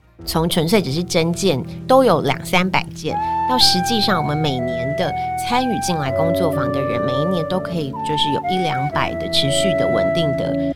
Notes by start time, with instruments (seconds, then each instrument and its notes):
0.19 harp E2
0.68 harp B2
1.16 harp E3
1.64 harp G3
2.12 harp E3
3.10 harp E2, flute A5
3.60 harp B2, flute G5
4.09 harp E3, flute F#5
4.59 harp G3, flute E5
5.03 flute F#5 G5
5.52 flute A5
5.57 flute G5
6.06 harp F#2, flute E5
6.53 harp D3, flute D5
7.04 harp F#3
7.51 harp A3
7.93 flute A5 B5
8.43 flute F#5
8.91 harp E2, flute E5
9.41 harp C#3
9.88 harp E3
10.34 harp C#4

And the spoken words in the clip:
从纯粹只是真件都有两三百件，到实际上我们每年的参与进来工作坊的人，每一年都可以就是有一两百的持续的稳定的。